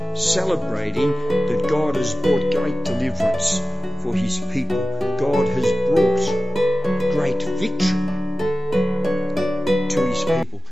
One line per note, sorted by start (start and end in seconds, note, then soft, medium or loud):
0.00 0.91 A2 medium
0.00 0.24 E3 soft
0.00 0.97 A3 soft
0.00 0.57 C#4 medium
0.00 0.56 A4 medium
0.25 0.97 E3 soft
0.61 0.97 C#4 soft
0.96 2.85 D3 medium
0.96 1.28 A4 medium
1.30 2.23 F#3 soft
1.30 1.61 B4 medium
1.64 2.56 D4 medium
1.64 1.93 C#5 medium
1.95 2.88 F#4 medium
1.95 2.23 D5 medium
2.24 2.88 F#3 medium
2.24 2.54 B4 loud
2.55 2.88 D4 medium
2.55 2.86 C#5 medium
2.85 4.67 F#2 medium
2.85 3.17 D5 medium
3.19 4.12 D3 medium
3.19 3.33 E5 loud
3.34 4.67 D5 medium
3.51 4.11 F#3 medium
3.83 4.69 F#4 medium
4.13 4.72 F#3 medium
4.42 4.72 D4 medium
4.70 6.54 B2 medium
4.70 5.01 F#4 medium
5.01 5.63 B3 medium
5.01 5.32 G4 medium
5.33 5.95 F#3 medium
5.33 5.63 A4 medium
5.63 6.57 B3 medium
5.63 5.94 B4 loud
5.96 6.56 F#3 medium
5.96 6.26 G4 loud
6.27 6.58 D4 medium
6.27 6.55 A4 medium
6.56 8.35 D3 medium
6.56 6.84 B4 medium
6.84 7.77 F#3 medium
6.84 7.00 C#5 medium
7.00 8.34 B4 loud
7.15 8.07 D4 medium
7.46 8.39 F#4 medium
7.80 8.41 F#3 medium
8.08 8.39 D4 medium
8.39 10.23 D3 medium
8.39 8.70 A4 loud
8.72 9.66 F#3 medium
8.72 9.03 B4 medium
9.04 9.95 D4 medium
9.04 9.35 C#5 loud
9.37 10.28 F#4 medium
9.37 9.65 D5 loud
9.67 10.27 F#3 medium
9.67 9.95 B4 loud
9.96 10.27 D4 medium
9.96 10.26 C#5 loud
10.27 10.43 E3 medium
10.27 10.43 B4 loud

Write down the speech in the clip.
celebrating that God has brought great deliverance for his people. God has brought great victory to his people.